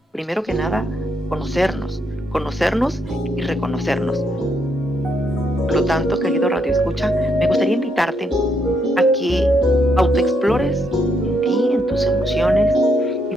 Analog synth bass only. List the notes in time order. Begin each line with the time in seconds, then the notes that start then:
0.50 G#1
3.10 A#1
4.40 C#2
5.71 G#1
6.56 G#1
6.68 G#1
8.32 A#1
9.29 C2
9.62 C#2
10.47 C#2
10.59 F#1
10.92 G#1
11.78 G#1
11.90 G#1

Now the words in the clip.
primero que nada, conocernos, conocernos y reconocernos. Por lo tanto, querido Radio Escucha, me gustaría invitarte a que autoexplores en ti, en tus emociones y